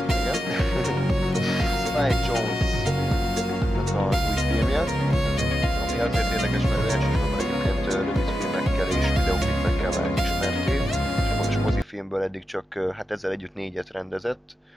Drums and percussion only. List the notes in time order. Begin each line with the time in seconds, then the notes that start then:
0.09 kick
0.34 shaker
0.59 kick
0.85 shaker
1.10 kick
1.35 mid tom, shaker
1.60 kick
1.86 shaker
2.10 kick
2.36 shaker
2.61 kick
2.74 mid tom
2.86 shaker
3.11 kick
3.37 shaker
3.62 kick
3.87 shaker
4.12 kick
4.38 shaker
4.63 kick
4.88 shaker
5.13 kick
5.39 mid tom, shaker
5.63 kick
5.89 shaker
6.14 kick
6.39 shaker
6.64 kick
6.77 mid tom
6.90 shaker
7.15 kick
7.40 shaker
7.65 kick
7.91 shaker
8.16 kick
8.41 shaker
8.66 kick
8.91 shaker
9.17 kick
9.42 mid tom, shaker
9.67 kick
9.92 shaker
10.17 kick
10.43 shaker
10.68 kick
10.80 mid tom
10.93 shaker
11.18 kick
11.43 shaker
11.69 kick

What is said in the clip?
Jó. Igen. Spike Jones-nak az új filmje, ami azért érdekes, mert ő elsősorban egyébként rövid filmekkel és videoklipekkel vált ismerté, és mo- és mozifilmből eddig csak hát ezzel együtt négyet rendezett,